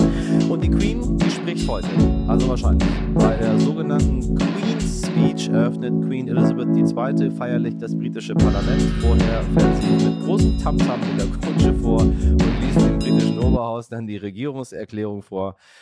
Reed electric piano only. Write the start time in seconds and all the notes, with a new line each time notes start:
Already playing: E3 F#4
0.00 A3 C#4 E4
1.96 E3 A3
2.01 C#4 F#4
3.16 E3 A3
3.21 C#4 F#4
5.17 E3 A3
5.22 C#4 F#4
6.37 E3 A3
6.42 C#4 E4
8.36 E3 A3
8.41 C#4 F#4
9.56 E3 A3
9.62 C#4 F#4
11.56 E3 A3
11.62 C#4 F#4
12.77 E3 A3
12.81 C#4 E4